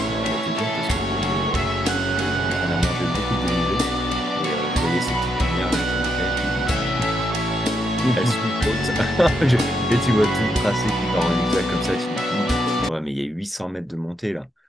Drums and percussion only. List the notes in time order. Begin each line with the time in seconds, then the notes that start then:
0.26 ride
0.58 ride
0.89 kick, ride, tambourine
1.23 ride
1.54 kick, ride
1.86 snare, ride, tambourine
2.19 ride
2.51 ride
2.83 kick, ride, tambourine
3.15 ride
3.48 ride
3.79 snare, ride, tambourine
4.11 ride
4.44 ride
4.76 kick, ride, tambourine
4.92 tambourine
5.08 ride, tambourine
5.40 kick, ride
5.72 snare, ride, tambourine
6.04 ride
6.37 ride
6.68 kick, crash, tambourine
7.02 ride
7.35 ride
7.66 snare, ride, tambourine
7.98 ride
8.30 ride
8.62 kick, ride, tambourine
8.96 ride
9.27 kick, ride
9.59 snare, ride, tambourine
9.91 ride
10.24 ride
10.56 kick, ride, tambourine
10.88 ride
11.21 ride
11.53 snare, ride, tambourine
11.85 ride
12.18 ride
12.49 kick, snare, tambourine
12.66 snare, tambourine
12.83 snare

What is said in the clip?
Euh, elle a été dure parce que je voyais, euh, je voyais, on a, on a mangé beaucoup de dénivelé et euh, je voyais ces petites lumières là qui montaient. Je dis non. Elles sont hautes. Et tu vois tout le tracé qui part en zigzag comme ça. Tu dis, Oh, ouais, mais il y a 800 mètres de montée là.